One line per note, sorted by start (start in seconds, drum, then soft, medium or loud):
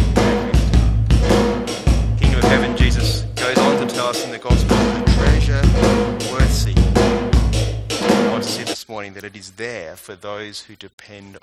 0.17 snare loud
0.17 clap medium
0.17 closed hi-hat medium
0.17 tambourine medium
0.54 kick medium
0.54 closed hi-hat medium
0.54 tambourine medium
0.74 kick loud
0.74 closed hi-hat medium
0.74 tambourine soft
1.10 kick medium
1.10 closed hi-hat medium
1.10 tambourine medium
1.21 snare soft
1.30 snare loud
1.30 clap medium
1.30 closed hi-hat medium
1.30 tambourine medium
1.67 closed hi-hat medium
1.67 tambourine soft
1.87 kick medium
1.87 closed hi-hat medium
1.87 tambourine soft
2.24 kick medium
2.24 closed hi-hat medium
2.42 snare loud
2.42 clap medium
2.42 closed hi-hat medium
2.42 tambourine loud
2.80 kick loud
2.80 open hi-hat medium
2.80 tambourine medium
3.00 closed hi-hat medium
3.36 closed hi-hat medium
3.36 tambourine medium
3.56 snare loud
3.56 clap loud
3.56 closed hi-hat medium
3.56 tambourine medium
3.93 closed hi-hat medium
3.93 tambourine soft
4.13 closed hi-hat medium
4.13 tambourine soft
4.50 kick medium
4.50 closed hi-hat medium
4.70 snare loud
4.70 clap medium
4.70 closed hi-hat medium
4.70 tambourine medium
5.07 kick medium
5.07 closed hi-hat medium
5.07 tambourine medium
5.17 snare soft
5.27 kick loud
5.27 closed hi-hat medium
5.63 kick medium
5.63 closed hi-hat medium
5.63 tambourine medium
5.74 snare soft
5.82 snare loud
5.82 clap medium
5.82 closed hi-hat medium
5.82 tambourine medium
6.20 closed hi-hat medium
6.20 tambourine soft
6.39 kick medium
6.39 closed hi-hat medium
6.39 tambourine medium
6.76 kick medium
6.76 closed hi-hat medium
6.76 tambourine soft
6.96 snare loud
6.96 clap medium
6.96 closed hi-hat medium
6.96 tambourine medium
7.33 kick loud
7.33 closed hi-hat medium
7.33 tambourine medium
7.53 closed hi-hat medium
7.53 tambourine soft
7.90 closed hi-hat medium
7.90 tambourine medium
8.01 snare soft
8.09 snare loud
8.09 clap loud
8.09 closed hi-hat medium
8.09 tambourine loud
8.46 closed hi-hat medium
8.46 tambourine soft
8.66 closed hi-hat medium
8.66 tambourine medium